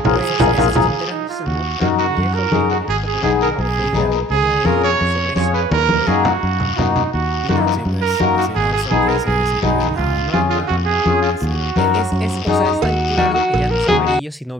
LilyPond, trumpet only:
\new Staff \with { instrumentName = "Trumpet" } { \time 4/4 \key bes \phrygian \tempo 4 = 169 aes'2. ees'8 f'8 | \key ees \minor ges'4 ges'8 ges'4 bes'4 ges'8 | aes'8 aes'8 aes'8 bes'8 aes'4. r8 | aes'4 bes'8 des''4. des''8 ces''8 |
bes'4 aes'8 ges'4. ees'4 | ges'4 ges'8 r4 bes'4 ges'8 | aes'8 aes'8 aes'8 bes'8 aes'4 ees'4 | f'4 f'8 f'8 ges'8 aes'4 f'8 |
ges'2. r4 | r1 | }